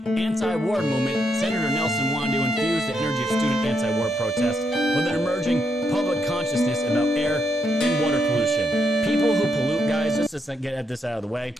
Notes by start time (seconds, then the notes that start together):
Already playing: A2
0.06 A3
0.42 A4
0.77 A2 C#5
1.14 A3
1.49 A4 F5
1.85 A2
2.20 A3 F5
2.57 A4 E5
2.92 A2 C5
3.30 A3
3.63 A4 D5
4.01 G2
4.37 B3
4.73 D4 G5
5.09 G2 D5
5.45 B3
5.82 D4
6.16 G2
6.54 B3
6.90 D4
7.25 G2
7.63 A3
7.80 B3
7.99 D4
8.34 D3
8.72 A3
9.07 D4
9.43 D3
9.78 A3
10.15 D4